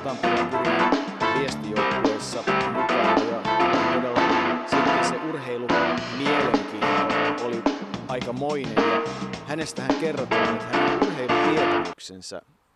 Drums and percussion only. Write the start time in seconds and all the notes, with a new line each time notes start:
0.08 open hi-hat, low conga
0.24 closed hi-hat, high conga
0.37 kick, closed hi-hat
0.51 closed hi-hat
0.65 kick, closed hi-hat
0.79 closed hi-hat, high conga
0.92 snare, muted conga
1.07 closed hi-hat, muted conga, high conga
1.20 closed hi-hat, low conga
1.36 closed hi-hat
1.48 kick, closed hi-hat, muted conga
1.64 closed hi-hat
1.76 closed hi-hat, high conga
1.91 kick, closed hi-hat
2.05 snare, muted conga
2.20 muted conga
2.32 open hi-hat, low conga
2.47 closed hi-hat, high conga
2.61 kick, closed hi-hat
2.75 muted conga
2.89 closed hi-hat
3.03 closed hi-hat, high conga
3.16 snare, muted conga
3.31 muted conga, high conga
3.45 kick, closed hi-hat, low conga
3.60 closed hi-hat
3.73 kick, snare, crash
4.16 kick, snare
4.29 kick, snare
4.72 kick, snare
4.85 kick, snare
5.70 kick, snare, crash
5.97 kick, crash, muted conga
6.13 muted conga
6.25 closed hi-hat, high conga
6.40 kick, snare, closed hi-hat
6.54 snare, high conga
6.69 closed hi-hat, muted conga
6.82 open hi-hat, low conga
6.97 closed hi-hat, high conga
7.10 kick, closed hi-hat, muted conga
7.25 closed hi-hat
7.38 closed hi-hat
7.53 closed hi-hat, high conga
7.66 snare, muted conga
7.81 high conga
7.94 kick, closed hi-hat, low conga
8.09 closed hi-hat
8.21 kick, closed hi-hat, muted conga
8.37 closed hi-hat, muted conga
8.50 closed hi-hat, high conga
8.64 kick, snare, closed hi-hat
8.78 snare, muted conga, high conga
8.94 muted conga
9.06 open hi-hat, low conga
9.21 closed hi-hat, high conga
9.33 kick, closed hi-hat, muted conga
9.49 muted conga
9.61 kick, closed hi-hat
9.76 closed hi-hat, high conga
9.90 snare
10.05 closed hi-hat, muted conga, high conga
10.17 closed hi-hat, low conga
10.32 closed hi-hat
10.45 kick, closed hi-hat, muted conga
10.60 closed hi-hat, muted conga
10.73 closed hi-hat, high conga
10.88 kick, snare, closed hi-hat
11.01 snare, high conga
11.28 open hi-hat, low conga
11.44 closed hi-hat, high conga
11.57 kick, closed hi-hat, muted conga
11.72 muted conga
11.85 closed hi-hat